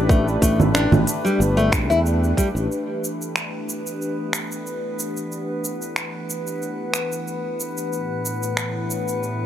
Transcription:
0.00 0.36 A1 loud
0.00 9.45 A3 medium
0.00 9.45 D4 medium
0.00 9.45 G4 medium
0.00 9.45 B4 medium
0.09 0.26 A3 medium
0.09 kick loud
0.09 shaker soft
0.28 shaker soft
0.42 0.86 A1 loud
0.42 0.59 A3 medium
0.42 kick medium
0.42 closed hi-hat medium
0.42 shaker medium
0.60 low conga medium
0.60 shaker soft
0.75 0.91 D4 medium
0.75 finger snap medium
0.75 shaker soft
0.92 1.04 A1 loud
0.92 low conga medium
0.92 shaker soft
1.07 closed hi-hat medium
1.07 shaker medium
1.25 1.39 G3 medium
1.25 shaker soft
1.40 1.90 G1 medium
1.40 shaker soft
1.57 1.72 A3 loud
1.57 shaker soft
1.72 finger snap medium
1.72 kick loud
1.72 closed hi-hat loud
1.72 shaker medium
1.90 2.32 E2 medium
1.90 1.99 E4 medium
1.90 shaker soft
2.06 shaker soft
2.24 shaker soft
2.37 2.47 G3 medium
2.37 kick medium
2.37 closed hi-hat loud
2.37 shaker medium
2.55 2.67 A1 medium
2.55 shaker soft
2.69 9.45 E3 medium
2.69 9.45 B3 medium
2.69 9.45 B4 medium
2.69 shaker soft
3.04 shaker medium
3.22 shaker soft
3.36 finger snap medium
3.36 shaker soft
3.69 shaker medium
3.87 shaker soft
4.02 shaker soft
4.33 finger snap medium
4.33 shaker medium
4.52 shaker soft
4.67 shaker soft
4.99 shaker medium
5.17 shaker soft
5.32 shaker soft
5.65 shaker medium
5.82 shaker soft
5.96 finger snap medium
5.96 shaker soft
6.30 shaker medium
6.47 shaker soft
6.62 shaker soft
6.94 finger snap medium
6.94 shaker medium
7.12 shaker soft
7.28 shaker soft
7.60 shaker medium
7.77 shaker soft
7.91 9.45 A2 medium
7.91 shaker soft
8.25 shaker medium
8.43 shaker soft
8.57 finger snap medium
8.57 shaker soft
8.90 shaker medium
9.08 shaker soft
9.23 shaker soft

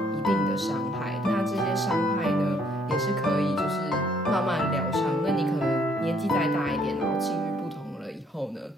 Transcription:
0.00 0.20 A2 soft
0.00 0.24 C5 soft
0.00 0.22 C6 medium
0.25 0.53 G2 soft
0.25 1.22 B4 medium
0.25 1.21 B5 medium
0.60 0.86 A2 soft
0.93 1.20 B2 soft
1.25 1.53 A2 medium
1.25 1.57 D5 soft
1.25 1.59 D6 medium
1.58 1.85 B2 medium
1.58 1.90 G4 medium
1.58 1.88 G5 medium
1.91 2.18 A2 medium
1.91 2.23 B4 medium
1.91 2.11 B5 medium
2.24 2.51 G2 medium
2.24 2.56 D5 medium
2.24 2.54 D6 medium
2.59 2.85 B2 medium
2.91 3.18 C3 medium
2.91 3.23 C5 medium
2.91 3.21 C6 medium
3.24 3.52 G2 medium
3.24 3.56 D5 medium
3.24 3.58 D6 medium
3.58 3.85 F#3 medium
3.58 3.90 E5 medium
3.58 3.92 E6 medium
3.92 4.19 F#2 medium
3.92 4.24 C5 medium
3.92 4.25 C6 medium
4.25 4.53 B2 medium
4.25 4.57 D5 medium
4.25 4.56 D6 medium
4.59 4.87 F#2 medium
4.59 4.91 E5 medium
4.59 4.93 E6 medium
4.93 5.20 E3 medium
4.93 5.25 A4 medium
4.93 5.13 A5 medium
5.27 5.55 D3 medium
5.27 5.59 G4 soft
5.27 5.47 G5 medium
5.61 5.88 C3 medium
5.61 6.27 E4 medium
5.61 6.30 E5 medium
5.96 6.24 A2 medium
6.30 6.58 D3 medium
6.30 6.74 B4 medium
6.30 6.77 B5 medium
6.66 6.94 D2 soft
6.78 7.01 A4 soft
6.78 7.02 A5 medium
7.01 7.52 G3 soft
7.01 7.59 B3 soft
7.01 7.59 D4 soft
7.01 8.06 G4 soft
7.01 8.09 G5 medium

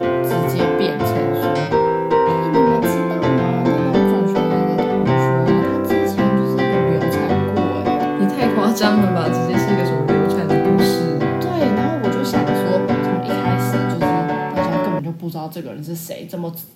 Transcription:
0.00 0.56 C3 medium
0.00 0.39 C3 medium
0.00 0.26 C4 medium
0.00 0.26 F4 medium
0.00 0.26 A4 medium
0.30 0.47 C4 medium
0.30 0.47 F4 soft
0.30 0.47 A4 medium
0.43 0.56 C3 medium
0.59 1.12 D3 medium
0.59 0.94 D3 medium
0.59 0.85 C4 medium
0.59 0.85 F4 soft
0.59 0.85 A4 medium
0.99 1.12 A2 medium
0.99 1.38 C4 medium
0.99 1.38 F4 medium
0.99 1.38 A4 medium
1.15 1.68 A2 medium
1.15 1.55 D3 medium
1.42 1.59 C4 medium
1.42 1.59 F4 medium
1.42 1.59 A4 medium
1.55 1.68 D#3 medium
1.71 2.18 E3 medium
1.71 2.24 E3 medium
1.71 2.08 C4 medium
1.71 2.08 G4 medium
1.71 2.09 A#4 medium
2.10 2.49 C4 medium
2.10 2.49 G4 medium
2.10 2.49 A#4 medium
2.26 2.79 E3 medium
2.26 2.62 E3 medium
2.53 2.77 C4 medium
2.53 2.77 G4 medium
2.53 2.78 A#4 medium
2.66 2.79 E3 medium
2.82 3.18 F3 medium
2.82 3.35 F3 medium
2.82 3.20 C4 medium
2.82 3.20 E4 medium
2.82 3.20 A4 medium
3.22 3.35 C3 loud
3.22 3.61 C4 medium
3.22 3.61 E4 medium
3.22 3.61 A4 medium
3.38 3.91 C3 medium
3.38 3.73 F3 medium
3.65 3.89 C4 medium
3.65 3.89 E4 medium
3.65 3.89 A4 medium
3.78 3.91 F3 medium
3.93 4.46 G3 medium
3.93 4.41 G3 medium
3.93 4.20 B3 medium
3.93 4.20 D4 medium
3.93 4.20 A4 medium
4.35 4.73 B3 medium
4.35 4.73 D4 medium
4.35 4.73 A4 medium
4.50 5.03 D3 medium
4.50 4.85 G3 medium
4.78 5.01 B3 medium
4.78 5.01 D4 medium
4.78 5.01 A4 medium
4.90 5.02 G3 medium
5.05 5.41 C3 loud
5.05 5.59 C3 medium
5.05 5.44 C4 medium
5.05 5.44 E4 medium
5.05 5.44 G4 medium
5.46 5.58 G3 medium
5.46 5.85 C4 medium
5.46 5.85 E4 medium
5.46 5.85 G4 medium
5.61 6.15 G2 medium
5.61 6.01 C4 medium
5.89 6.06 C4 medium
5.89 6.06 E4 medium
5.89 6.06 G4 medium
6.01 6.14 G3 medium
6.17 6.70 C3 medium
6.17 6.64 G3 medium
6.17 6.55 C4 medium
6.17 6.55 E4 medium
6.17 6.55 G4 medium
6.58 6.96 C4 medium
6.58 6.96 E4 medium
6.58 6.96 G4 medium
6.72 7.26 G2 medium
6.72 7.08 C3 medium
7.01 7.24 C4 medium
7.01 7.24 E4 medium
7.01 7.25 G4 medium
7.13 7.26 D3 medium
7.29 7.76 G2 medium
7.29 7.82 G3 medium
7.29 7.45 B3 medium
7.29 7.45 D4 medium
7.29 7.46 F#4 medium
7.56 7.80 B3 medium
7.56 7.80 D4 medium
7.56 7.80 F#4 medium
7.85 8.32 D3 medium
7.85 8.38 D3 medium
7.85 7.93 B3 medium
7.85 7.93 D4 medium
7.85 7.94 F#4 medium
8.00 8.37 B3 medium
8.00 8.37 D4 medium
8.00 8.37 F#4 medium
8.41 8.64 D3 medium
8.41 8.94 G3 medium
8.41 8.67 B3 medium
8.41 8.67 D4 medium
8.41 8.67 F#4 medium
8.82 9.20 B3 medium
8.82 9.20 D4 medium
8.82 9.20 F#4 medium
8.97 9.44 B2 medium
8.97 9.50 D3 soft
9.25 9.50 B3 medium
9.25 9.51 D4 medium
9.25 9.51 F#4 medium
9.53 10.00 C3 medium
9.53 10.06 C3 medium
9.53 9.61 B3 medium
9.53 9.61 E4 medium
9.53 9.62 G4 medium
9.67 10.04 B3 medium
9.67 10.05 E4 medium
9.67 10.05 G4 medium
10.08 10.61 G2 medium
10.08 10.56 G3 medium
10.08 10.35 B3 medium
10.08 10.35 E4 medium
10.08 10.35 G4 medium
10.49 10.73 B3 medium
10.49 10.74 E4 medium
10.49 10.74 G4 medium
10.64 11.18 C3 medium
10.64 10.88 G3 medium
10.78 11.16 B3 medium
10.78 11.16 E4 medium
10.78 11.16 G4 medium
11.20 11.73 G2 medium
11.20 11.68 C3 medium
11.20 11.47 B3 medium
11.20 11.47 E4 medium
11.20 11.47 G4 medium
11.61 11.85 G3 medium
11.61 11.85 B3 medium
11.61 11.85 D4 medium
11.77 12.30 B2 medium
11.77 12.24 B2 medium
12.04 12.28 G3 medium
12.04 12.28 B3 medium
12.04 12.28 D4 medium
12.32 12.86 B2 medium
12.32 12.80 D3 medium
12.32 12.41 G3 medium
12.32 12.41 B3 medium
12.32 12.41 D4 medium
12.47 12.84 G3 medium
12.47 12.84 B3 medium
12.47 12.84 D4 medium
12.88 13.41 B2 medium
12.88 13.12 D3 medium
12.88 13.15 G3 medium
12.88 13.15 B3 medium
12.88 13.15 D4 medium
13.28 13.67 G3 medium
13.28 13.67 B3 medium
13.28 13.67 D4 medium
13.44 13.92 B2 medium
13.44 13.98 B2 medium
13.72 13.90 G3 medium
13.72 13.90 B3 medium
13.72 13.91 D4 medium
14.01 14.48 D3 medium
14.01 14.54 D3 medium
14.01 14.17 F#3 medium
14.01 14.17 A3 medium
14.01 14.17 D4 medium
14.28 14.52 F#3 soft
14.28 14.52 A3 medium
14.28 14.52 D4 medium
14.56 14.99 A2 medium
14.56 14.65 F#3 medium
14.56 14.65 A3 medium
14.56 14.65 D4 medium
14.72 14.99 F#3 soft
14.72 14.99 A3 medium
14.72 14.99 D4 medium

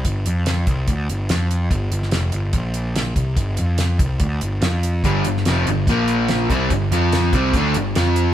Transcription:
0.05 0.24 G1 medium
0.05 kick medium
0.05 closed hi-hat medium
0.26 0.65 F2 medium
0.26 closed hi-hat medium
0.46 snare medium
0.46 closed hi-hat medium
0.67 0.87 C2 medium
0.67 kick medium
0.67 closed hi-hat medium
0.88 1.08 D2 medium
0.88 kick medium
0.88 closed hi-hat medium
1.09 1.29 G1 medium
1.09 closed hi-hat medium
1.29 1.69 F2 medium
1.29 snare loud
1.29 closed hi-hat medium
1.51 closed hi-hat medium
1.70 1.91 G1 medium
1.70 kick medium
1.70 closed hi-hat medium
1.92 2.12 G1 medium
1.92 closed hi-hat medium
2.02 snare soft
2.11 2.33 F1 medium
2.11 snare loud
2.11 closed hi-hat medium
2.32 2.53 G1 medium
2.32 closed hi-hat medium
2.53 3.13 A#1 medium
2.53 kick medium
2.53 closed hi-hat medium
2.74 closed hi-hat medium
2.96 snare loud
2.96 closed hi-hat medium
3.16 3.36 C2 medium
3.16 kick medium
3.16 closed hi-hat medium
3.37 3.57 G1 medium
3.37 kick medium
3.37 closed hi-hat medium
3.57 3.98 F2 medium
3.57 closed hi-hat medium
3.78 snare medium
3.78 closed hi-hat medium
3.99 4.19 C2 medium
3.99 kick loud
3.99 closed hi-hat medium
4.20 4.40 D2 medium
4.20 kick medium
4.20 closed hi-hat medium
4.41 4.61 G1 medium
4.41 closed hi-hat medium
4.62 5.01 F2 medium
4.62 snare loud
4.62 closed hi-hat medium
4.83 closed hi-hat medium
5.04 5.24 G1 medium
5.04 5.25 G2 medium
5.04 5.25 D3 loud
5.04 5.26 G3 loud
5.04 kick loud
5.04 closed hi-hat medium
5.25 5.45 G1 medium
5.25 5.43 G2 medium
5.25 5.43 D3 medium
5.25 closed hi-hat medium
5.37 snare soft
5.45 5.66 F1 medium
5.45 5.67 F2 medium
5.45 5.68 C3 medium
5.45 5.68 F3 loud
5.45 snare loud
5.45 closed hi-hat medium
5.67 5.86 G1 medium
5.67 5.85 G2 medium
5.67 5.85 D3 medium
5.67 closed hi-hat medium
5.87 6.46 A#1 medium
5.87 6.51 A#2 medium
5.87 6.50 F3 medium
5.87 6.51 A#3 loud
5.87 kick loud
5.87 closed hi-hat medium
6.08 closed hi-hat medium
6.28 snare loud
6.28 closed hi-hat medium
6.50 6.69 C2 medium
6.50 6.71 C3 medium
6.50 6.71 G3 medium
6.50 6.71 C4 loud
6.50 kick medium
6.50 closed hi-hat medium
6.70 6.90 G1 medium
6.70 6.88 G2 medium
6.70 6.88 D3 medium
6.70 kick medium
6.70 closed hi-hat medium
6.91 7.30 F2 medium
6.91 7.33 F3 medium
6.91 7.34 C4 medium
6.91 7.34 F4 loud
6.91 closed hi-hat medium
7.12 snare loud
7.12 closed hi-hat medium
7.33 7.53 C2 medium
7.33 7.54 C3 medium
7.33 7.55 G3 medium
7.33 7.55 C4 loud
7.33 kick loud
7.33 closed hi-hat medium
7.53 7.73 D2 medium
7.53 7.76 D3 medium
7.53 7.76 A3 medium
7.53 7.76 D4 medium
7.53 kick medium
7.53 closed hi-hat medium
7.74 7.94 G1 medium
7.74 7.93 G2 medium
7.74 7.93 D3 medium
7.74 closed hi-hat medium
7.95 8.33 F2 medium
7.95 8.33 F3 medium
7.95 8.33 C4 medium
7.95 8.33 F4 loud
7.95 snare loud
7.95 closed hi-hat medium
8.16 closed hi-hat medium

